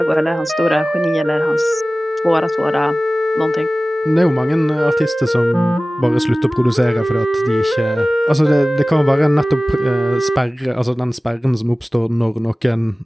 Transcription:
0.00 0.27 A#4 medium
0.25 0.49 C5 medium
0.49 0.74 D#5 medium
0.75 1.23 D5 medium
1.24 1.75 A#4 medium
1.73 4.76 A4 medium
4.76 5.00 A#4 medium
5.01 5.25 C5 medium
5.27 5.52 A#4 medium
5.53 5.80 F3 medium
5.79 6.02 F4 medium
6.02 6.52 D#4 medium
6.51 6.77 F4 medium
6.75 7.01 A4 medium
6.99 7.49 G4 medium
7.48 7.74 A4 medium
7.72 7.96 C5 medium
7.96 8.31 A#4 medium
8.45 8.90 C5 medium
8.92 9.39 A4 medium
9.38 10.36 G4 medium

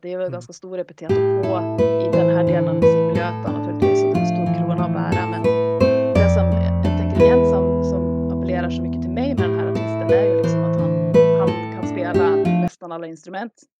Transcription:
1.09 3.09 A2 soft
1.09 1.43 G4 medium
1.43 2.46 E4 soft
1.43 1.77 A4 soft
1.78 2.46 A3 soft
1.78 2.11 B4 soft
2.13 3.13 E3 soft
2.13 2.77 C5 medium
2.47 2.81 D3 soft
2.82 3.14 A3 soft
2.82 3.13 B4 medium
3.15 5.08 A2 soft
3.15 3.78 A4 medium
3.47 4.46 D4 soft
3.82 4.77 A3 soft
3.82 4.13 G4 medium
4.14 5.12 F3 soft
4.14 5.08 F4 medium
4.46 5.11 E3 soft
4.78 5.11 A3 soft
5.12 6.11 A2 soft
5.12 5.44 A4 medium
5.44 5.80 A3 soft
5.44 5.78 B4 medium
5.80 6.11 A3 soft
5.80 6.11 C4 soft
5.80 6.13 C5 medium
6.15 7.14 F2 soft
6.15 6.81 D5 medium
6.52 6.83 A3 soft
6.84 7.16 A3 soft
6.84 7.16 D4 soft
6.84 7.18 A4 medium
7.15 9.33 E2 soft
7.15 9.33 G#3 soft
7.15 9.34 E4 soft
7.20 8.98 B4 medium
9.37 11.42 A2 soft
9.37 9.73 G4 medium
9.75 10.78 E4 soft
9.75 10.08 A4 soft
10.09 10.78 A3 soft
10.09 10.42 B4 medium
10.44 11.47 E3 soft
10.44 11.09 C5 medium
10.78 11.13 D3 soft
11.14 11.47 A3 soft
11.14 11.46 B4 medium
11.47 12.45 A2 soft
11.47 12.12 A4 medium
11.83 12.68 D4 soft
12.14 12.68 A3 soft
12.14 12.45 G4 medium
12.45 12.68 F3 soft
12.45 12.68 F4 medium

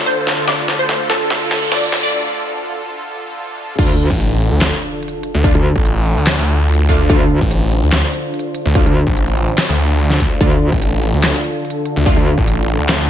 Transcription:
0.00 3.75 D2 medium
0.00 3.75 D3 medium
0.00 3.75 F4 medium
0.00 3.75 A4 medium
0.00 riser medium
0.06 0.33 C5 medium
0.06 closed hi-hat soft
0.12 closed hi-hat medium
0.27 snare medium
0.27 closed hi-hat medium
0.48 0.67 D5 loud
0.48 snare medium
0.48 closed hi-hat medium
0.58 closed hi-hat soft
0.68 snare medium
0.79 0.99 C5 medium
0.89 snare medium
0.89 closed hi-hat medium
1.10 1.29 A4 loud
1.10 snare medium
1.10 closed hi-hat soft
1.30 snare medium
1.30 closed hi-hat medium
1.51 snare medium
1.51 closed hi-hat medium
1.72 1.91 D5 loud
1.72 snare medium
1.72 closed hi-hat medium
1.77 closed hi-hat medium
1.92 snare medium
1.92 closed hi-hat medium
2.03 2.13 D5 medium
3.78 4.08 D2 medium
3.78 13.10 D3 medium
3.78 3.93 A3 medium
3.78 3.93 D4 medium
3.78 13.10 D4 medium
3.78 3.93 F4 medium
3.78 13.10 F4 medium
3.78 7.09 A4 medium
3.78 kick loud
3.78 closed hi-hat medium
3.78 crash loud
3.78 sub drop medium
3.89 closed hi-hat medium
4.10 4.50 A1 loud
4.10 kick medium
4.20 closed hi-hat medium
4.41 closed hi-hat medium
4.51 4.70 D2 loud
4.61 snare loud
4.61 clap medium
4.61 closed hi-hat medium
4.82 closed hi-hat medium
5.03 closed hi-hat medium
5.08 closed hi-hat medium
5.23 closed hi-hat medium
5.34 5.53 D2 loud
5.44 5.53 A3 medium
5.44 5.53 D4 medium
5.44 5.53 F4 medium
5.44 kick loud
5.44 closed hi-hat medium
5.55 5.74 D2 loud
5.55 closed hi-hat medium
5.76 6.15 A1 loud
5.76 kick medium
5.85 closed hi-hat medium
6.06 closed hi-hat medium
6.17 6.36 D2 loud
6.27 snare loud
6.27 clap medium
6.27 closed hi-hat medium
6.38 6.67 D2 loud
6.48 closed hi-hat medium
6.68 7.08 D2 loud
6.68 closed hi-hat soft
6.74 closed hi-hat medium
6.89 7.03 A3 medium
6.89 7.03 D4 medium
6.89 7.03 F4 medium
6.89 kick medium
6.89 closed hi-hat medium
7.10 7.39 D2 loud
7.10 7.24 A3 medium
7.10 7.24 D4 medium
7.10 7.24 F4 medium
7.10 10.39 C5 medium
7.10 kick loud
7.10 closed hi-hat medium
7.21 closed hi-hat medium
7.41 7.81 A1 loud
7.41 kick medium
7.51 closed hi-hat medium
7.72 closed hi-hat medium
7.83 8.02 D2 loud
7.92 snare loud
7.92 clap medium
7.92 closed hi-hat medium
8.13 closed hi-hat medium
8.34 closed hi-hat soft
8.39 closed hi-hat medium
8.55 closed hi-hat medium
8.65 8.84 D2 loud
8.75 8.84 A3 medium
8.75 8.84 D4 medium
8.75 8.84 F4 medium
8.75 kick loud
8.75 closed hi-hat medium
8.86 9.05 D2 loud
8.86 closed hi-hat soft
9.07 9.46 A1 loud
9.07 kick medium
9.17 closed hi-hat medium
9.28 closed hi-hat soft
9.37 closed hi-hat soft
9.48 closed hi-hat soft
9.58 snare loud
9.58 clap medium
9.58 closed hi-hat medium
9.69 10.29 D2 loud
9.79 closed hi-hat medium
9.99 closed hi-hat soft
10.05 closed hi-hat medium
10.10 snare soft
10.20 kick medium
10.20 closed hi-hat medium
10.41 10.70 D2 loud
10.41 10.55 A3 medium
10.41 10.55 D4 medium
10.41 10.55 F4 medium
10.41 13.10 A4 medium
10.41 kick loud
10.41 closed hi-hat medium
10.52 closed hi-hat medium
10.72 11.12 A1 loud
10.72 kick medium
10.82 closed hi-hat medium
11.03 closed hi-hat medium
11.14 11.33 D2 medium
11.23 snare loud
11.23 clap medium
11.23 closed hi-hat medium
11.44 closed hi-hat medium
11.65 closed hi-hat soft
11.70 closed hi-hat medium
11.86 closed hi-hat medium
11.96 12.15 D2 loud
12.06 12.15 A3 medium
12.06 12.15 D4 medium
12.06 12.15 F4 medium
12.06 kick loud
12.06 closed hi-hat medium
12.17 12.36 D2 loud
12.17 closed hi-hat medium
12.38 12.77 A1 loud
12.38 kick medium
12.48 closed hi-hat medium
12.68 closed hi-hat soft
12.79 12.98 D2 loud
12.89 snare loud
12.89 clap medium
12.89 closed hi-hat medium
13.00 13.10 D2 medium

